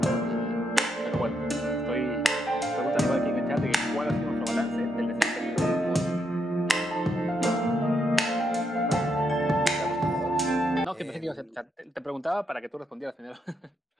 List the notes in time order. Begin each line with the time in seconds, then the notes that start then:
Already playing: D3 F4 A4
0.00 A#1 A#2 A3 A#3 D4, kick, closed hi-hat
0.06 C5
0.77 D4 A4 C5, finger snap, closed hi-hat
1.14 D2, kick
1.50 D4, closed hi-hat
2.25 D4 A4 C5 A5, finger snap, closed hi-hat
2.47 G5
2.62 A#2 F5, closed hi-hat
2.84 D5
2.96 C2 C3 A#3 D#4, kick, closed hi-hat
3.00 F4 D5
3.36 A#1
3.57 C2, kick
3.73 A#3 D#4 F4, finger snap, closed hi-hat
4.10 C2, kick
4.47 A#3, closed hi-hat
5.21 A#3 D#4 F4, finger snap, closed hi-hat
5.56 F1 F3 C4 A4, kick, closed hi-hat
5.62 D#5
5.95 F1 F3, kick, closed hi-hat
6.69 C2 D#4 A4 C5 C6, finger snap, closed hi-hat
6.91 F1 A5
7.06 A#1, kick
7.28 F5
7.41 A#2 A3 A#3 C5, closed hi-hat
7.47 F5
7.65 D3
7.82 D#5
8.17 D4 A4 C5 F5 A5, finger snap, closed hi-hat
8.39 G5
8.54 closed hi-hat
8.76 F5
8.89 D2 D3 F3 A3 C4 D4 A4 C5, kick, closed hi-hat
8.93 F5 A5
9.29 D#2 D5
9.50 D2, kick
9.66 F4, finger snap, closed hi-hat
9.87 D#2
10.02 D2, kick
10.39 C4 A5, closed hi-hat
10.77 A4 G5